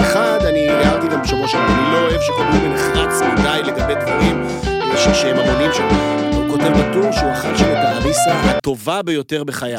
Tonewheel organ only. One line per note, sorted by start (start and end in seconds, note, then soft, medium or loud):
1.10 1.24 A#3 medium
1.10 1.24 C4 medium
1.10 1.24 E4 medium
1.10 1.24 G4 medium
1.53 2.07 C4 medium
1.53 2.07 E4 medium
1.53 2.07 G4 medium
1.53 2.07 A#4 medium
2.80 3.34 B3 medium
2.80 3.34 D4 medium
2.80 3.34 F4 medium
2.80 3.34 G4 medium
3.79 4.04 B3 medium
3.79 4.04 D4 medium
3.79 4.04 F4 soft
3.79 4.04 G4 medium
5.47 5.73 C4 medium
5.47 5.73 D4 medium
5.47 5.73 F#4 medium
5.47 5.73 A4 medium
7.16 7.41 C4 medium
7.16 7.41 D4 medium
7.16 7.41 F#4 medium
7.16 7.41 A4 medium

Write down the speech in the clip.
אחד, אני הערתי גם בשבוע שעבר, אני לא אוהב שקובי רובין נחרץ מדי לגבי דברים אה, ש- שהם המונים. ש... הוא כותב בטור שהוא אכל שם את האריסה הטובה ביותר בחייו.